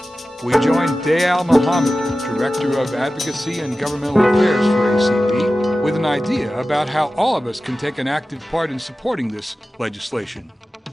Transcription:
0.00 4.16 B4 medium
0.00 4.15 A5 medium
0.00 4.15 C#6 medium
0.00 shaker soft
0.18 shaker soft
0.38 shaker soft
0.52 0.84 B3 medium
0.52 0.85 C#4 medium
0.52 0.85 A4 medium
0.52 shaker medium
0.73 shaker soft
0.87 shaker medium
1.06 shaker soft
1.19 shaker medium
1.39 shaker soft
1.50 4.16 B3 medium
1.50 4.17 C#4 medium
1.50 shaker soft
1.55 4.19 A4 medium
1.72 triangle medium
1.72 shaker soft
1.86 shaker medium
2.05 shaker soft
2.19 shaker soft
2.38 shaker soft
2.54 shaker medium
2.72 shaker soft
2.87 shaker medium
3.05 shaker soft
3.20 triangle medium
3.20 shaker medium
3.39 shaker soft
3.53 shaker soft
3.72 shaker soft
3.86 shaker medium
4.04 shaker soft
4.16 8.30 G#3 medium
4.16 8.32 F#4 medium
4.20 7.63 G#3 medium
4.20 7.63 F#4 medium
4.20 7.63 B4 medium
4.20 8.34 B4 medium

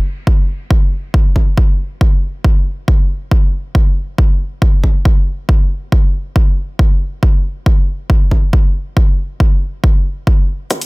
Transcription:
0.27 kick loud
0.71 kick loud
1.14 kick loud
1.36 kick medium
1.58 kick loud
2.01 kick loud
2.44 kick loud
2.88 kick loud
3.31 kick loud
3.75 kick loud
4.18 kick loud
4.62 kick loud
4.84 kick medium
5.05 kick loud
5.49 kick loud
5.92 kick loud
6.36 kick loud
6.79 kick loud
7.23 kick loud
7.66 kick loud
8.10 kick loud
8.31 kick medium
8.53 kick loud
8.97 kick loud
9.40 kick loud
9.84 kick loud
10.27 kick loud
10.71 kick loud
10.71 closed hi-hat medium
10.71 shaker soft
10.81 closed hi-hat medium
10.81 shaker soft

